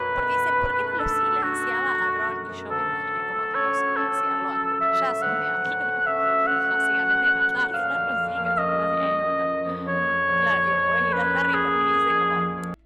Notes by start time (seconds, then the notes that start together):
Already playing: B1 F#2 F#3 A3 C#4 D4 F#4 B4
0.13 B1
0.35 F#3
0.56 F#2
0.79 A3
0.99 D4 A4
1.21 F#4
1.42 D4 F#4
1.63 A3
1.86 F#3
2.05 F#2
2.28 F#3
2.49 F#2
2.69 D2 A4
2.90 A2
3.14 F#3
3.34 A3
3.55 C#4 C#5
3.77 F#4
3.96 C#4 A4
4.18 A3
4.40 F#3
4.60 A2
4.80 F#3 E5
5.03 A2
5.22 D2 F#5
5.44 F#3
5.65 A2
5.85 A3
6.07 C#4 E5
6.29 F#4
6.47 C#4 F#5
6.70 A3
6.91 F#3
7.14 A2
7.34 F#3
7.54 A2
7.74 A#1 F5
7.95 F2
8.16 F3
8.37 A#3
8.57 C#4 D#5
8.80 G#4
9.01 C#4
9.24 A#3
9.43 F3
9.65 F2
9.86 F3 C#5
10.08 F2
10.28 A#1
10.50 F3
10.71 F2
10.93 A#3
11.13 C#4 B4
11.33 G#4
11.53 C#4 G#4
11.73 A#3
11.94 F3
12.15 F2
12.36 F3
12.57 F2